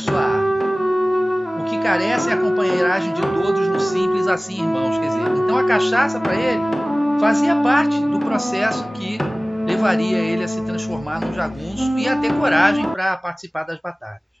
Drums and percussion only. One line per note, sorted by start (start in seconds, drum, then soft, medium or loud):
0.07 frame drum medium
0.60 frame drum soft
2.17 frame drum soft
2.70 frame drum soft
3.23 frame drum medium
3.74 frame drum medium
5.26 frame drum medium
6.25 frame drum medium
6.73 frame drum medium
8.21 frame drum soft
8.71 frame drum soft
9.20 frame drum medium
9.69 frame drum soft
11.22 frame drum soft
12.29 frame drum medium
12.84 frame drum medium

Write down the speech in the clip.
sua arma. O que carece é a companheiragem de todos no simples assim, irmãos. Quer dizer, então a cachaça para ele fazia parte do processo que levaria ele a se transformar num jagunço e a ter coragem para participar das batalhas.